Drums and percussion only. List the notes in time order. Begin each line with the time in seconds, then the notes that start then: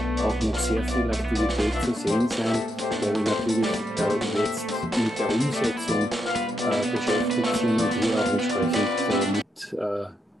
0.17 closed hi-hat
0.30 closed hi-hat
0.41 closed hi-hat
0.53 snare
0.64 closed hi-hat
0.88 closed hi-hat
1.13 closed hi-hat
1.35 closed hi-hat
1.49 snare
1.59 snare, closed hi-hat
1.72 closed hi-hat
1.83 kick, closed hi-hat, tambourine, high conga
1.97 tambourine
2.07 closed hi-hat, tambourine, low conga
2.20 tambourine, high conga
2.31 snare, closed hi-hat, tambourine
2.44 snare, tambourine
2.53 kick, closed hi-hat, tambourine, high conga
2.68 tambourine
2.79 kick, closed hi-hat, tambourine
2.91 snare, tambourine, high conga
3.02 closed hi-hat, tambourine
3.15 kick, tambourine
3.26 snare, closed hi-hat, tambourine
3.39 tambourine, high conga
3.49 closed hi-hat, tambourine
3.63 snare, tambourine
3.74 kick, closed hi-hat, tambourine, high conga
3.87 tambourine
3.97 closed hi-hat, tambourine, low conga
4.10 closed hi-hat, tambourine, high conga
4.21 snare, closed hi-hat, tambourine
4.34 snare, tambourine
4.45 kick, closed hi-hat, tambourine, high conga
4.58 tambourine
4.69 kick, closed hi-hat, tambourine
4.82 tambourine, high conga, low conga
4.92 snare, closed hi-hat, tambourine
5.06 kick, tambourine
5.16 closed hi-hat, tambourine
5.29 snare, high conga
5.40 closed hi-hat, tambourine
5.52 closed hi-hat, tambourine
5.64 kick, closed hi-hat, tambourine, high conga
5.77 tambourine
5.88 closed hi-hat, tambourine, low conga
6.01 tambourine, high conga
6.12 snare, closed hi-hat, tambourine
6.25 snare, tambourine
6.35 kick, closed hi-hat, tambourine, high conga
6.49 tambourine
6.58 kick, closed hi-hat, tambourine
6.71 snare, tambourine, high conga
6.82 closed hi-hat, tambourine
6.96 kick, tambourine
7.07 snare, closed hi-hat, tambourine
7.20 tambourine, high conga
7.31 closed hi-hat, tambourine
7.44 snare, tambourine
7.54 kick, closed hi-hat, tambourine, high conga
7.68 tambourine
7.78 closed hi-hat, tambourine, low conga
7.91 closed hi-hat, tambourine, high conga
8.02 snare, closed hi-hat, tambourine
8.15 snare, tambourine
8.26 kick, closed hi-hat, tambourine, high conga
8.39 tambourine
8.49 kick, closed hi-hat, tambourine
8.62 tambourine, high conga, low conga
8.73 snare, closed hi-hat, tambourine
8.87 kick, tambourine
8.97 closed hi-hat, tambourine
9.10 snare, tambourine, high conga
9.21 closed hi-hat, tambourine
9.34 closed hi-hat, tambourine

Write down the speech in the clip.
auch noch sehr viel Aktivität zu sehen sein, weil wir natürlich äh, jetzt mit der Umsetzung äh, beschäftigt sind und hier auch entsprechend äh, mit, äh,